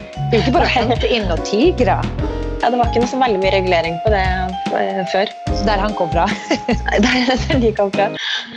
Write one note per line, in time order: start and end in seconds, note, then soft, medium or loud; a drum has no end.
0.00 1.31 C#4 medium
0.00 1.33 F4 medium
0.00 1.33 F#4 medium
0.00 1.34 B4 medium
0.00 0.11 D#5 loud
0.13 0.49 C#2 medium
0.13 0.39 F#5 medium
0.13 ride medium
0.38 0.54 F5 medium
0.38 ride medium
0.54 0.76 B1 loud
0.54 1.34 D#5 medium
0.54 ride medium
0.79 0.94 A#1 medium
0.79 snare soft
0.79 ride soft
0.95 kick loud
0.95 ride medium
1.20 1.35 G#1 medium
1.20 ride soft
1.36 2.19 C#4 medium
1.36 2.19 F4 medium
1.36 2.20 F#4 medium
1.36 2.20 B4 medium
1.36 ride medium
1.62 1.77 B1 medium
1.62 ride soft
1.78 2.04 D#1 loud
1.78 ride medium
2.03 2.20 E1 medium
2.03 snare loud
2.03 ride soft
2.18 2.53 F1 medium
2.18 5.43 D4 medium
2.18 5.44 D#4 medium
2.18 5.45 G#4 medium
2.18 kick loud
2.18 crash medium
2.23 2.28 A4 medium
2.30 5.49 A#4 medium
2.43 ride soft
2.60 2.84 F5 medium
2.60 ride medium
2.84 2.98 G#1 medium
2.84 3.44 G#5 loud
2.84 kick loud
2.84 ride soft
3.01 snare loud
3.01 ride medium
3.26 muted upright bass stroke medium
3.26 snare soft
3.42 3.77 A#1 medium
3.42 3.86 G#5 medium
3.42 ride medium
3.67 ride medium
3.84 4.46 F5 medium
3.84 muted upright bass stroke soft
3.84 ride medium
4.07 4.42 C2 medium
4.07 kick loud
4.07 snare soft
4.24 kick medium
4.24 ride medium
4.49 5.04 G5 medium
4.49 ride soft
4.66 snare loud
4.66 ride medium
4.90 ride soft
5.03 5.07 E5 medium
5.07 5.93 F5 medium
5.07 ride medium
5.31 ride soft
5.46 5.82 F1 loud
5.46 7.89 D4 medium
5.46 7.90 D#4 medium
5.46 7.91 G#4 medium
5.46 kick loud
5.46 ride medium
5.51 7.92 C5 medium
5.71 ride soft
5.89 6.15 G5 medium
5.89 ride medium
6.12 6.27 G#1 medium
6.12 6.92 G#5 medium
6.12 kick medium
6.12 ride soft
6.29 snare loud
6.29 ride medium
6.55 muted upright bass stroke medium
6.55 snare soft
6.70 7.05 A#1 medium
6.70 ride medium
6.95 ride soft
7.11 muted upright bass stroke soft
7.11 ride medium
7.37 7.70 C2 medium
7.37 snare soft
7.52 kick loud
7.52 ride medium
7.77 ride soft
7.93 8.17 D#3 medium
7.93 8.17 C4 medium
7.93 8.17 G#4 medium
7.93 8.17 A#4 medium
7.93 8.17 D#5 loud
7.93 snare loud
7.93 ride medium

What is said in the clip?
Det er jo ikke bare å hente inn noen tigre Ja, Det var ikke noe så veldig mye regulering på det eh, før. der han kom fra. Der, der de kom fra.